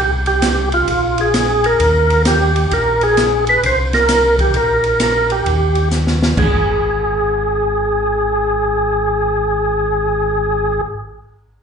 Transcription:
0.00 0.83 C2 medium
0.00 0.11 G4 medium
0.26 0.69 G4 medium
0.26 ride soft
0.42 snare medium
0.42 hi-hat pedal medium
0.42 ride medium
0.72 1.20 F4 medium
0.72 ride soft
0.88 1.75 A#1 medium
0.88 kick soft
0.88 ride medium
1.18 1.66 G#4 medium
1.18 ride soft
1.34 snare medium
1.34 hi-hat pedal medium
1.34 ride medium
1.64 2.22 A#4 medium
1.64 ride soft
1.80 2.67 D#2 medium
1.80 kick soft
1.80 ride medium
2.10 ride soft
2.25 2.73 G4 medium
2.25 snare medium
2.25 hi-hat pedal medium
2.25 ride medium
2.56 ride soft
2.71 3.59 A#1 medium
2.71 3.03 A#4 medium
2.71 kick soft
2.71 ride medium
3.01 3.45 G#4 loud
3.01 ride soft
3.17 snare medium
3.17 hi-hat pedal medium
3.17 ride medium
3.47 3.64 B4 medium
3.47 ride soft
3.63 4.51 C2 medium
3.63 3.79 C5 loud
3.63 kick soft
3.63 ride medium
3.93 4.36 A#4 loud
3.93 snare soft
3.93 ride soft
4.09 snare medium
4.09 hi-hat pedal medium
4.09 ride medium
4.39 4.56 G4 medium
4.39 kick soft
4.39 ride soft
4.54 5.42 A#1 medium
4.54 5.02 A#4 medium
4.54 kick soft
4.54 ride medium
4.84 ride soft
5.00 5.32 A#4 medium
5.00 snare medium
5.00 hi-hat pedal soft
5.00 ride medium
5.30 5.89 G4 medium
5.30 ride soft
5.46 6.34 D#2 medium
5.46 kick soft
5.46 ride medium
5.75 ride soft
5.91 snare soft
5.91 hi-hat pedal medium
6.07 snare medium
6.22 snare medium
6.37 10.80 G#1 medium
6.37 10.81 G#4 medium
6.37 kick medium
6.37 floor tom medium
6.37 crash medium

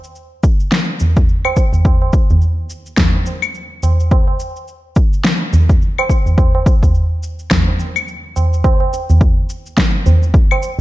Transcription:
0.04 shaker soft
0.16 shaker soft
0.43 kick loud
0.43 shaker medium
0.60 shaker soft
0.72 snare medium
0.72 shaker soft
1.00 tabla ge medium
1.00 shaker medium
1.16 kick loud
1.16 shaker soft
1.29 shaker soft
1.45 tabla na medium
1.45 claves medium
1.56 kick medium
1.56 tabla tin soft
1.56 shaker medium
1.73 tabla ge medium
1.73 shaker soft
1.85 kick loud
1.85 tabla na medium
1.85 tabla tin soft
1.85 shaker soft
2.02 tabla na medium
2.13 kick loud
2.13 shaker medium
2.30 tabla ge medium
2.30 shaker soft
2.42 shaker soft
2.70 shaker medium
2.86 shaker soft
2.97 kick loud
2.97 snare medium
2.97 tabla ge medium
2.97 shaker soft
3.16 tabla tin medium
3.26 tabla na soft
3.26 shaker medium
3.42 claves medium
3.42 shaker soft
3.54 shaker soft
3.83 tabla na soft
3.83 tabla ge medium
3.83 shaker medium
4.00 shaker soft
4.11 kick loud
4.11 tabla na medium
4.11 tabla tin soft
4.11 shaker soft
4.28 tabla na medium
4.40 shaker medium
4.56 shaker soft
4.68 shaker soft
4.96 kick loud
4.96 shaker medium
5.13 shaker soft
5.24 snare medium
5.24 shaker soft
5.53 tabla ge medium
5.53 shaker medium
5.69 kick medium
5.69 shaker soft
5.82 shaker soft
5.98 tabla na medium
5.98 claves medium
6.10 kick medium
6.10 tabla tin medium
6.10 shaker medium
6.26 tabla ge medium
6.26 shaker soft
6.38 kick loud
6.38 tabla na medium
6.38 tabla tin medium
6.38 shaker soft
6.55 tabla na medium
6.66 kick loud
6.66 shaker medium
6.83 kick medium
6.83 tabla ge medium
6.83 shaker soft
6.95 shaker soft
7.23 shaker medium
7.39 shaker soft
7.51 kick loud
7.51 snare medium
7.51 tabla ge medium
7.51 shaker soft
7.68 tabla tin soft
7.79 tabla na soft
7.79 shaker medium
7.96 claves medium
7.96 shaker soft
8.08 shaker soft
8.36 tabla na medium
8.36 tabla ge medium
8.36 shaker medium
8.53 shaker soft
8.64 kick loud
8.64 tabla na medium
8.64 shaker soft
8.80 tabla na medium
8.93 tabla tin medium
8.93 shaker medium
9.10 tabla ge medium
9.10 shaker soft
9.21 kick loud
9.21 shaker soft
9.50 shaker medium
9.66 shaker soft
9.77 kick loud
9.77 snare medium
9.77 shaker soft
10.06 tabla tin medium
10.06 tabla ge medium
10.06 shaker medium
10.23 shaker soft
10.34 kick loud
10.34 shaker soft
10.51 tabla na medium
10.51 claves medium
10.63 shaker medium

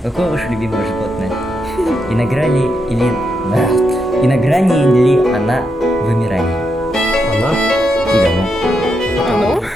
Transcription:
0.15 0.72 A2 medium
0.15 0.72 A3 medium
0.15 0.72 C#4 medium
0.15 0.72 E4 medium
0.15 0.71 A4 medium
0.72 1.28 A2 soft
0.72 1.29 A3 soft
0.72 1.29 C#4 medium
0.72 1.31 E4 soft
0.72 1.29 A4 medium
1.29 1.86 A2 medium
1.29 1.86 A3 medium
1.29 1.86 C#4 medium
1.29 1.86 E4 medium
1.29 1.87 A4 medium
1.86 2.42 G#2 medium
1.86 2.42 E3 medium
1.86 2.43 F#3 medium
1.86 2.43 B3 medium
1.86 2.41 E4 medium
1.86 2.42 B4 medium
2.42 2.98 G#2 soft
2.42 2.98 E3 medium
2.42 2.99 F#3 medium
2.42 3.00 B3 medium
2.42 2.99 E4 medium
2.42 3.00 B4 medium
2.99 3.55 G#2 medium
2.99 3.55 E3 medium
2.99 3.54 F#3 medium
2.99 3.56 B3 medium
2.99 3.56 E4 medium
2.99 3.57 B4 medium
3.55 4.12 B2 medium
3.55 4.12 F#3 medium
3.55 4.12 B3 medium
3.55 4.11 D4 medium
3.55 4.11 F#4 medium
3.55 4.11 C#5 medium
4.12 4.67 B2 medium
4.12 4.67 F#3 medium
4.12 4.69 B3 medium
4.12 4.68 D4 medium
4.12 4.68 F#4 medium
4.12 4.68 C#5 medium
4.68 5.24 B2 medium
4.68 5.23 F#3 medium
4.68 5.23 B3 medium
4.68 5.24 D4 medium
4.68 5.25 F#4 medium
4.68 5.25 C#5 medium
5.24 5.82 E3 medium
5.24 5.81 B3 medium
5.24 5.81 E4 medium
5.24 5.80 G#4 medium
5.24 5.79 B4 medium
5.81 6.37 E3 soft
5.81 6.36 B3 soft
5.81 6.38 E4 medium
5.81 6.38 G#4 medium
5.81 6.37 B4 medium
6.37 6.92 E3 medium
6.37 6.93 B3 medium
6.37 6.94 E4 medium
6.37 6.94 G#4 medium
6.37 6.94 B4 medium
6.93 7.13 A2 medium
6.93 7.11 A3 medium
6.93 7.11 C#4 medium
6.93 7.12 E4 medium
6.93 7.13 A4 medium
6.93 7.15 E5 loud
7.12 7.22 A3 medium
7.12 7.22 C#4 medium
7.12 7.22 E4 medium
7.12 7.20 A4 medium
7.12 7.34 C#5 medium
7.22 7.41 C#4 soft
7.22 7.40 E4 soft
7.22 7.38 A4 soft
7.33 7.50 E5 medium
7.40 7.50 C#4 soft
7.40 7.50 E4 soft
7.40 7.49 A4 medium
7.50 7.70 A2 medium
7.50 7.68 A3 medium
7.50 7.69 C#4 medium
7.50 7.70 E4 medium
7.50 7.71 A4 medium
7.50 7.71 E5 loud
7.69 7.79 A3 soft
7.69 7.79 C#4 medium
7.69 7.79 E4 medium
7.69 7.77 A4 medium
7.69 8.06 C#5 loud
7.78 7.97 C#4 soft
7.78 7.97 E4 soft
7.78 7.95 A4 soft
7.96 8.04 C#4 soft
7.96 8.05 E4 soft
7.96 8.05 A4 soft
8.05 8.26 A2 medium
8.05 8.24 A3 medium
8.05 8.25 C#4 medium
8.05 8.26 E4 medium
8.05 8.26 A4 medium
8.05 8.27 C#5 loud
8.25 8.35 A3 soft
8.25 8.35 C#4 medium
8.25 8.35 E4 medium
8.25 8.33 A4 medium
8.25 8.42 B4 medium
8.34 8.54 C#4 soft
8.34 8.53 E4 soft
8.34 8.52 A4 soft
8.43 8.63 A4 medium
8.53 8.62 C#4 soft
8.53 8.62 E4 soft
8.53 8.62 A4 soft
8.62 8.82 G#2 medium
8.62 8.83 E3 medium
8.62 8.81 F#3 medium
8.62 8.81 B3 medium
8.62 8.83 E4 medium
8.62 8.84 G#4 medium
8.62 8.83 G#4 medium
8.82 8.91 F#3 medium
8.82 8.90 B3 medium
8.82 8.90 E4 medium
8.82 8.89 G#4 medium
8.82 8.98 A4 medium
8.90 9.09 F#3 soft
8.90 9.08 B3 soft
8.90 9.08 E4 soft
8.90 9.07 G#4 soft
8.99 9.18 B4 medium
9.08 9.17 F#3 soft
9.08 9.17 B3 soft
9.08 9.18 E4 soft
9.08 9.18 G#4 soft
9.16 9.38 G#2 medium
9.16 9.38 E3 medium
9.16 9.36 F#3 medium
9.16 9.37 B3 medium
9.16 9.38 E4 medium
9.16 9.54 G#4 medium
9.16 9.39 G#4 medium
9.37 9.47 F#3 soft
9.37 9.48 B3 medium
9.37 9.47 E4 medium
9.37 9.45 G#4 medium
9.47 9.54 F#3 soft
9.47 9.54 B3 soft
9.47 9.54 E4 soft
9.47 9.54 G#4 soft

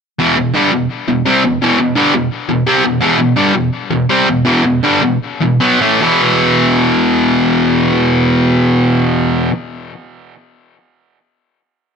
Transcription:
0.19 0.35 E2 medium
0.19 0.36 B2 medium
0.19 0.37 E3 loud
0.37 0.51 E2 medium
0.37 0.51 B2 medium
0.54 0.72 G2 loud
0.54 0.72 D3 medium
0.54 0.72 G3 loud
0.72 0.86 E2 medium
0.72 0.87 B2 medium
1.08 1.22 E2 medium
1.08 1.22 B2 medium
1.25 1.42 C3 loud
1.25 1.43 G3 loud
1.25 1.43 C4 loud
1.44 1.57 E2 medium
1.44 1.58 B2 medium
1.62 1.78 E2 loud
1.62 1.78 B2 loud
1.62 1.79 E3 loud
1.79 1.93 E2 medium
1.79 1.93 B2 medium
1.95 2.13 G2 medium
1.95 2.13 D3 loud
1.95 2.13 G3 loud
2.15 2.28 E2 medium
2.15 2.28 B2 medium
2.49 2.63 E2 medium
2.49 2.63 B2 medium
2.67 2.84 C3 loud
2.67 2.84 G3 medium
2.67 2.84 C4 loud
2.85 2.99 E2 medium
2.85 2.99 B2 medium
3.01 3.17 E2 loud
3.01 3.17 B2 loud
3.01 3.19 E3 loud
3.18 3.33 E2 medium
3.18 3.33 B2 medium
3.36 3.54 G2 medium
3.36 3.54 D3 loud
3.36 3.54 G3 loud
3.54 3.69 E2 medium
3.54 3.69 B2 medium
3.90 4.05 E2 medium
3.90 4.05 B2 medium
4.09 4.27 C3 medium
4.09 4.27 G3 loud
4.09 4.27 C4 loud
4.28 4.42 E2 medium
4.28 4.43 B2 medium
4.45 4.63 E2 loud
4.45 4.63 B2 loud
4.45 4.64 E3 loud
4.64 4.80 E2 medium
4.64 4.80 B2 medium
4.84 5.02 G2 loud
4.84 5.02 D3 loud
4.84 5.03 G3 loud
5.02 5.18 E2 medium
5.02 5.18 B2 medium
5.41 5.57 E2 medium
5.41 5.58 B2 medium
5.60 5.80 B2 loud
5.60 5.81 F#3 loud
5.60 5.81 B3 loud
5.80 6.01 A2 medium
5.80 6.01 E3 medium
5.80 6.02 A3 loud
6.00 9.50 E2 loud
6.00 9.52 B2 loud
6.00 9.53 E3 loud

